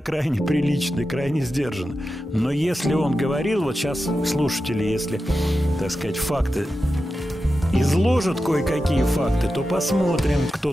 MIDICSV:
0, 0, Header, 1, 5, 480
1, 0, Start_track
1, 0, Key_signature, -1, "minor"
1, 0, Tempo, 612245
1, 307, Time_signature, 4, 2, 24, 8
1, 8234, End_track
2, 0, Start_track
2, 0, Title_t, "FM electric piano"
2, 0, Program_c, 0, 5
2, 298, Note_on_c, 0, 53, 76
2, 305, Note_on_c, 0, 60, 67
2, 310, Note_on_c, 0, 62, 64
2, 316, Note_on_c, 0, 69, 82
2, 439, Control_c, 0, 64, 127
2, 2191, Note_off_c, 0, 53, 0
2, 2194, Note_off_c, 0, 60, 0
2, 2197, Note_off_c, 0, 62, 0
2, 2200, Note_off_c, 0, 69, 0
2, 2217, Note_on_c, 0, 53, 75
2, 2223, Note_on_c, 0, 57, 72
2, 2230, Note_on_c, 0, 62, 63
2, 2235, Note_on_c, 0, 67, 81
2, 2237, Control_c, 0, 64, 0
2, 2395, Control_c, 0, 64, 127
2, 3163, Note_off_c, 0, 53, 0
2, 3165, Note_off_c, 0, 57, 0
2, 3169, Note_off_c, 0, 62, 0
2, 3172, Note_off_c, 0, 67, 0
2, 3178, Note_on_c, 0, 53, 76
2, 3184, Note_on_c, 0, 58, 68
2, 3189, Note_on_c, 0, 61, 49
2, 3195, Control_c, 0, 64, 0
2, 3196, Note_on_c, 0, 69, 83
2, 3240, Note_on_c, 0, 62, 66
2, 3249, Note_off_c, 0, 61, 0
2, 3338, Control_c, 0, 64, 127
2, 4123, Note_off_c, 0, 53, 0
2, 4126, Note_off_c, 0, 58, 0
2, 4132, Note_off_c, 0, 69, 0
2, 4139, Note_on_c, 0, 53, 69
2, 4142, Note_off_c, 0, 62, 0
2, 4145, Note_on_c, 0, 60, 68
2, 4152, Note_on_c, 0, 62, 63
2, 4156, Control_c, 0, 64, 0
2, 4157, Note_on_c, 0, 69, 82
2, 4306, Control_c, 0, 64, 127
2, 6031, Note_off_c, 0, 53, 0
2, 6035, Note_off_c, 0, 60, 0
2, 6038, Note_off_c, 0, 62, 0
2, 6041, Note_off_c, 0, 69, 0
2, 6059, Note_on_c, 0, 53, 71
2, 6066, Note_on_c, 0, 55, 55
2, 6072, Note_on_c, 0, 62, 67
2, 6075, Control_c, 0, 64, 0
2, 6078, Note_on_c, 0, 67, 82
2, 6116, Note_on_c, 0, 57, 65
2, 6127, Note_off_c, 0, 55, 0
2, 6214, Control_c, 0, 64, 127
2, 6543, Note_off_c, 0, 67, 0
2, 6547, Note_on_c, 0, 69, 65
2, 6553, Note_on_c, 0, 64, 54
2, 6684, Note_off_c, 0, 69, 0
2, 6687, Note_off_c, 0, 64, 0
2, 6695, Note_on_c, 0, 72, 72
2, 6699, Note_on_c, 0, 67, 61
2, 6784, Note_off_c, 0, 72, 0
2, 6786, Note_off_c, 0, 67, 0
2, 6790, Note_on_c, 0, 74, 65
2, 6795, Note_on_c, 0, 69, 56
2, 6926, Note_off_c, 0, 74, 0
2, 6928, Note_off_c, 0, 69, 0
2, 6936, Note_on_c, 0, 77, 64
2, 6941, Note_on_c, 0, 72, 52
2, 7004, Note_off_c, 0, 53, 0
2, 7010, Note_off_c, 0, 62, 0
2, 7020, Note_on_c, 0, 53, 75
2, 7026, Note_on_c, 0, 58, 67
2, 7033, Note_off_c, 0, 57, 0
2, 7033, Note_on_c, 0, 62, 70
2, 7035, Control_c, 0, 64, 0
2, 7039, Note_on_c, 0, 69, 80
2, 7161, Control_c, 0, 64, 127
2, 7162, Note_off_c, 0, 77, 0
2, 7164, Note_off_c, 0, 72, 0
2, 7503, Note_off_c, 0, 69, 0
2, 7654, Note_on_c, 0, 74, 63
2, 7657, Note_on_c, 0, 69, 54
2, 7743, Note_off_c, 0, 74, 0
2, 7745, Note_off_c, 0, 69, 0
2, 7749, Note_on_c, 0, 72, 68
2, 7753, Note_on_c, 0, 67, 57
2, 7885, Note_off_c, 0, 72, 0
2, 7887, Note_off_c, 0, 67, 0
2, 7892, Note_on_c, 0, 70, 60
2, 7897, Note_on_c, 0, 65, 57
2, 7964, Note_off_c, 0, 53, 0
2, 7967, Note_off_c, 0, 58, 0
2, 7970, Note_off_c, 0, 62, 0
2, 7980, Note_on_c, 0, 53, 85
2, 7985, Note_on_c, 0, 60, 72
2, 7988, Note_on_c, 0, 62, 81
2, 7991, Note_on_c, 0, 69, 90
2, 7996, Control_c, 0, 64, 0
2, 8119, Note_off_c, 0, 70, 0
2, 8122, Note_off_c, 0, 65, 0
2, 8154, Control_c, 0, 64, 127
2, 8234, Note_off_c, 0, 53, 0
2, 8234, Note_off_c, 0, 60, 0
2, 8234, Note_off_c, 0, 62, 0
2, 8234, Note_off_c, 0, 69, 0
2, 8234, End_track
3, 0, Start_track
3, 0, Title_t, "Fingered electric bass"
3, 0, Program_c, 1, 33
3, 4150, Note_on_c, 1, 38, 109
3, 4474, Note_off_c, 1, 38, 0
3, 5014, Note_on_c, 1, 36, 99
3, 5094, Note_off_c, 1, 36, 0
3, 5351, Note_on_c, 1, 38, 98
3, 5471, Note_off_c, 1, 38, 0
3, 5831, Note_on_c, 1, 38, 81
3, 5951, Note_off_c, 1, 38, 0
3, 5974, Note_on_c, 1, 40, 97
3, 6054, Note_off_c, 1, 40, 0
3, 6069, Note_on_c, 1, 41, 95
3, 6393, Note_off_c, 1, 41, 0
3, 6933, Note_on_c, 1, 41, 86
3, 7013, Note_off_c, 1, 41, 0
3, 7028, Note_on_c, 1, 34, 92
3, 7150, Note_off_c, 1, 34, 0
3, 7269, Note_on_c, 1, 33, 80
3, 7390, Note_off_c, 1, 33, 0
3, 7989, Note_on_c, 1, 38, 96
3, 8110, Note_off_c, 1, 38, 0
3, 8234, End_track
4, 0, Start_track
4, 0, Title_t, "Muted fingered electric bass strokes"
4, 4871, Note_on_c, 9, 29, 45
4, 4949, Note_off_c, 9, 29, 0
4, 5255, Note_on_c, 9, 29, 46
4, 5333, Note_off_c, 9, 29, 0
4, 6789, Note_on_c, 9, 29, 47
4, 6868, Note_off_c, 9, 29, 0
4, 8234, End_track
5, 0, Start_track
5, 0, Title_t, "Drums"
5, 7986, Note_on_c, 9, 42, 78
5, 7986, Note_on_c, 9, 49, 88
5, 7987, Note_on_c, 9, 36, 110
5, 8064, Note_off_c, 9, 42, 0
5, 8064, Note_off_c, 9, 49, 0
5, 8065, Note_off_c, 9, 36, 0
5, 8234, End_track
0, 0, End_of_file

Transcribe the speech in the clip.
крайне прилично и крайне сдержанно. Но если он говорил, вот сейчас слушатели, если, так сказать, факты изложат кое-какие факты, то посмотрим, кто